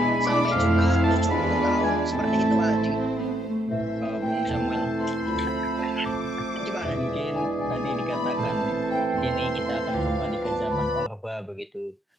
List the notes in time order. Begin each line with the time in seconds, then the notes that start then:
Already playing: B1 G#3 B3 D4 G#5 B5
0.00 G#3 E4 D5
0.25 G#3 D4 E4 D5 B5 D6
0.51 F2 F3 A3 C4 E4 C5 F5
1.03 A3 F5 A5
1.30 E2 G#3 B3 D4 F4 D5 G#5 B5
1.83 G#3 E5 G#5
2.10 A1 A3 C4 E4 C5 E5 A5
2.90 C4
3.17 B3
3.44 A3
3.70 A1 A2 E3 A3 C4 A4 C5 E5
4.22 C4 E4 A4 C5 G5
4.49 E1 E2 A5
5.00 C4 E4 A4 C5 C6
5.26 D2 F3 B5
5.78 C4 F4 A4 D5 A5
6.06 A1 A2 D6
6.58 C4 F4 A4 D5
6.84 E1 E2 E3 G#3 D4 G#4 D5 E5
7.35 B3 E4 G#4 D5 G#5
7.61 B1 B2 G#5
8.12 B3 E4 G#4 D5 B5
8.37 A1 A2 A3 C4 A4 C5 A5
8.90 C4 E4 A4 C5 G5
9.16 E1 E2 C6
9.68 C4 E4 A4 C5
9.87 G5
9.93 D2 F3 B4 D5 F5
10.20 B3 D4
10.45 B3 D4 F4 B4 D5 A5
10.71 D2 B5
10.97 B3 D4